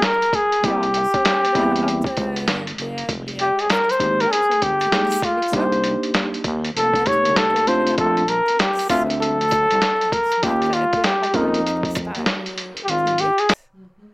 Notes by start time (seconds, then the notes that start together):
0.02 A#4, snare, closed hi-hat
0.22 closed hi-hat
0.33 G#4, kick, closed hi-hat
0.52 closed hi-hat
0.63 C2 G3 A#3 C4 E4 G4, kick, closed hi-hat
0.83 closed hi-hat
0.94 closed hi-hat
1.14 kick, closed hi-hat
1.25 snare, closed hi-hat
1.45 closed hi-hat
1.55 E2 G3 A#3 C4 E4, kick, closed hi-hat
1.76 closed hi-hat
1.88 closed hi-hat
2.04 kick, closed hi-hat
2.17 C#2, kick, closed hi-hat
2.36 closed hi-hat
2.47 G1, snare, closed hi-hat
2.67 closed hi-hat
2.78 F#1, closed hi-hat
2.98 closed hi-hat
3.08 F1, kick, closed hi-hat
3.28 closed hi-hat
3.39 G4, closed hi-hat
3.59 G#4, closed hi-hat
3.70 A#4, snare, closed hi-hat
3.89 C5, closed hi-hat
3.99 G#1 G#3 A#3 D#4 G4, kick, closed hi-hat
4.20 A#4, closed hi-hat
4.32 G#4, closed hi-hat
4.51 closed hi-hat
4.62 G1 G4, kick, closed hi-hat
4.81 closed hi-hat
4.92 G#3 A#3 D#4 G#4, snare, closed hi-hat
5.12 closed hi-hat
5.22 F4, kick, closed hi-hat
5.42 closed hi-hat
5.52 C2 A#3 D4 D#4 G4, kick, closed hi-hat
5.56 C5
5.72 closed hi-hat
5.84 closed hi-hat
6.03 closed hi-hat
6.14 snare, closed hi-hat
6.34 closed hi-hat
6.44 D#2, kick, closed hi-hat
6.64 closed hi-hat
6.74 F1 A4, closed hi-hat
6.94 kick, closed hi-hat
7.06 C3 G#3 D#4 G4 C#5, kick, closed hi-hat
7.12 A3
7.25 G1, closed hi-hat
7.36 A4, snare, closed hi-hat
7.56 closed hi-hat
7.67 A3 C4 D4 F4 C5, closed hi-hat
7.87 closed hi-hat
7.98 A#1 A3 C4 D4 F4 A4, kick, closed hi-hat
8.17 closed hi-hat
8.28 A#4, closed hi-hat
8.48 closed hi-hat
8.59 G4, snare, closed hi-hat
8.79 closed hi-hat
8.89 D2 A3 C4 D4 F4 E5, kick, closed hi-hat
9.10 closed hi-hat
9.21 A4, closed hi-hat
9.41 closed hi-hat
9.51 kick, closed hi-hat
9.71 C2, closed hi-hat
9.82 snare, closed hi-hat
10.01 closed hi-hat
10.12 A#4, kick, closed hi-hat
10.32 closed hi-hat
10.43 D#2 A#3 C#4 F4 G4, kick, closed hi-hat
10.62 closed hi-hat
10.73 F4, closed hi-hat
10.93 kick, closed hi-hat
11.04 G4, snare, closed hi-hat
11.23 closed hi-hat
11.34 F2 A#3 C#4 D#4 F4 A#4, kick, closed hi-hat
11.54 closed hi-hat
11.67 closed hi-hat
11.83 kick, closed hi-hat
11.95 kick, closed hi-hat
12.15 D#2, closed hi-hat
12.26 snare, closed hi-hat
12.46 closed hi-hat
12.58 closed hi-hat
12.77 closed hi-hat
12.84 G#1 G4, closed hi-hat
12.90 F4
13.07 closed hi-hat
13.18 G4, closed hi-hat
13.38 G#4, closed hi-hat
13.49 snare, closed hi-hat